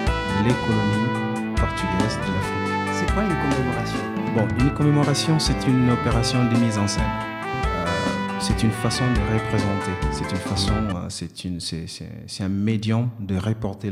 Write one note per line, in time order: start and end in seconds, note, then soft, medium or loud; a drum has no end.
0.00 2.26 E3 medium
0.00 0.10 A3 medium
0.00 1.58 B3 soft
0.00 0.08 G4 medium
0.07 0.17 A1 loud
0.07 0.92 A2 medium
0.07 0.30 G4 medium
0.07 0.42 B4 loud
0.07 0.29 E5 loud
0.07 kick loud
0.07 closed hi-hat loud
0.28 0.58 D2 medium
0.28 0.72 G4 medium
0.28 0.51 A4 medium
0.28 snare soft
0.28 closed hi-hat medium
0.43 0.52 C5 medium
0.50 1.61 A3 medium
0.50 1.37 B4 loud
0.50 0.72 B4 medium
0.50 snare loud
0.50 closed hi-hat medium
0.60 0.71 E2 medium
0.71 0.91 A1 medium
0.71 0.94 G4 medium
0.71 2.22 G4 medium
0.71 closed hi-hat medium
0.92 1.54 A2 medium
0.92 1.14 C3 medium
0.92 1.15 B4 medium
0.92 closed hi-hat medium
1.15 1.36 B2 medium
1.15 1.36 G4 medium
1.15 closed hi-hat medium
1.36 1.58 A2 medium
1.36 1.58 B4 medium
1.36 closed hi-hat medium
1.54 1.67 G1 medium
1.54 2.22 E4 medium
1.54 1.80 E5 medium
1.54 kick loud
1.54 closed hi-hat medium
1.58 3.08 G2 medium
1.58 1.78 B3 medium
1.79 2.09 B1 medium
1.79 2.64 B3 medium
1.79 2.01 A4 medium
1.79 closed hi-hat medium
2.00 3.52 G3 medium
2.00 2.23 D5 medium
2.00 snare loud
2.00 closed hi-hat medium
2.11 2.21 D2 medium
2.21 2.43 G1 medium
2.21 2.44 F#4 medium
2.21 2.44 B4 medium
2.21 2.43 B4 medium
2.21 snare soft
2.21 closed hi-hat medium
2.42 3.05 G2 loud
2.42 2.88 F#4 medium
2.42 3.10 A4 loud
2.42 2.66 B4 medium
2.42 closed hi-hat loud
2.65 3.08 D3 medium
2.65 3.09 B3 medium
2.65 2.88 A4 medium
2.65 snare soft
2.65 closed hi-hat medium
2.87 3.07 F#4 medium
2.87 3.08 D5 medium
2.87 closed hi-hat medium
3.08 3.18 A1 loud
3.08 4.58 A2 medium
3.08 3.29 E4 medium
3.08 4.17 G4 medium
3.08 3.30 E5 medium
3.08 kick loud
3.08 closed hi-hat loud
3.30 3.60 C#2 medium
3.30 3.74 E4 medium
3.30 3.50 A4 medium
3.30 closed hi-hat medium
3.50 4.58 A3 medium
3.50 3.73 C#5 medium
3.50 snare loud
3.50 closed hi-hat medium
3.63 3.73 E2 medium
3.72 3.93 A1 loud
3.72 3.87 D4 medium
3.72 3.95 G4 medium
3.72 closed hi-hat medium
3.87 3.96 E4 soft
3.94 4.56 A2 loud
3.94 4.58 E4 medium
3.94 4.17 C#5 medium
3.94 snare medium
4.17 4.59 E3 medium
4.17 4.27 B3 medium
4.17 4.38 A4 medium
4.17 high tom medium
4.27 4.60 C#4 medium
4.27 mid tom medium
4.38 4.60 B4 medium
4.38 mid tom medium
4.50 floor tom medium
4.59 4.70 A2 medium
4.59 6.09 A2 medium
4.59 4.69 G4 medium
4.59 4.81 E5 medium
4.59 kick medium
4.59 closed hi-hat medium
4.80 5.02 A2 medium
4.80 5.48 F#4 medium
4.80 5.03 D5 medium
4.80 closed hi-hat soft
5.03 5.33 A2 medium
5.03 5.26 E4 medium
5.03 5.24 C5 medium
5.03 snare medium
5.03 closed hi-hat medium
5.24 6.77 A3 soft
5.24 5.47 E4 soft
5.24 5.46 A4 medium
5.24 closed hi-hat soft
5.35 5.46 A2 medium
5.46 5.67 G2 medium
5.46 5.69 E4 medium
5.46 5.71 G4 medium
5.46 5.68 C5 medium
5.46 kick medium
5.46 closed hi-hat medium
5.68 6.10 E4 medium
5.68 5.90 A4 medium
5.68 6.14 A4 medium
5.68 closed hi-hat medium
5.79 5.99 E2 medium
5.89 6.10 E3 medium
5.89 6.11 E5 medium
5.89 closed hi-hat soft
6.01 6.11 D3 medium
6.11 7.62 A2 medium
6.11 6.32 C3 medium
6.11 6.32 G4 medium
6.11 6.33 C5 medium
6.11 kick loud
6.11 closed hi-hat medium
6.33 6.59 G4 medium
6.33 6.55 E5 medium
6.33 closed hi-hat medium
6.44 6.64 A2 medium
6.55 6.77 C4 medium
6.55 7.46 E4 medium
6.55 6.76 C5 medium
6.55 snare medium
6.55 closed hi-hat medium
6.76 7.67 A3 medium
6.76 6.98 C4 soft
6.76 6.98 B4 medium
6.76 closed hi-hat medium
6.98 7.19 A2 medium
6.98 7.19 C4 medium
6.98 7.21 A4 medium
6.98 kick medium
6.98 closed hi-hat medium
7.20 7.61 C4 medium
7.20 7.42 C5 medium
7.20 closed hi-hat medium
7.41 7.61 E3 medium
7.41 7.64 G4 medium
7.41 7.67 G4 medium
7.41 closed hi-hat medium
7.53 7.63 C3 medium
7.63 7.74 G2 medium
7.63 9.16 G2 medium
7.63 7.85 A4 medium
7.63 7.85 E5 medium
7.63 kick loud
7.63 closed hi-hat medium
7.85 8.06 G2 medium
7.85 8.26 B4 loud
7.85 8.07 D5 medium
7.85 closed hi-hat medium
8.06 8.38 G3 medium
8.06 8.72 B3 medium
8.06 8.29 B4 medium
8.06 snare medium
8.06 closed hi-hat medium
8.28 9.16 G3 medium
8.28 8.50 F#4 soft
8.28 8.51 G4 medium
8.28 8.54 B4 medium
8.28 closed hi-hat medium
8.42 8.50 G3 medium
8.49 8.71 F#2 medium
8.49 9.14 F#4 medium
8.49 8.76 G4 medium
8.49 8.72 B4 medium
8.49 kick medium
8.49 closed hi-hat medium
8.72 9.16 B3 medium
8.72 8.95 F#4 medium
8.72 8.94 G4 medium
8.72 closed hi-hat soft
8.84 9.04 D2 medium
8.94 9.15 D3 medium
8.94 9.20 F#4 medium
8.94 9.16 D5 medium
8.94 closed hi-hat medium
9.05 9.15 B2 medium
9.15 9.36 D2 medium
9.15 10.68 D3 medium
9.15 9.80 G3 medium
9.15 9.61 C4 medium
9.15 9.81 E4 medium
9.15 10.49 G4 medium
9.15 10.48 A4 medium
9.15 9.38 C5 medium
9.15 kick loud
9.15 closed hi-hat medium
9.38 9.60 E5 medium
9.38 closed hi-hat medium
9.49 9.69 D2 medium
9.59 10.92 C4 soft
9.59 9.81 C5 medium
9.59 snare medium
9.59 closed hi-hat medium
9.80 10.92 G3 medium
9.80 9.92 D4 medium
9.80 10.03 B4 medium
9.80 snare soft
9.80 closed hi-hat medium
9.92 10.25 E4 soft
10.02 10.23 D2 medium
10.02 10.24 A4 medium
10.02 kick medium
10.02 snare soft
10.02 closed hi-hat medium
10.24 10.92 E4 medium
10.24 10.46 C5 medium
10.24 closed hi-hat medium
10.34 snare medium
10.45 10.65 A2 medium
10.45 10.68 G4 medium
10.45 snare medium
10.56 10.67 G2 medium
10.56 floor tom loud
10.67 10.78 A1 medium
10.67 10.92 A2 medium
10.67 10.79 G4 medium
10.67 10.89 E5 medium
10.67 kick loud
10.67 closed hi-hat medium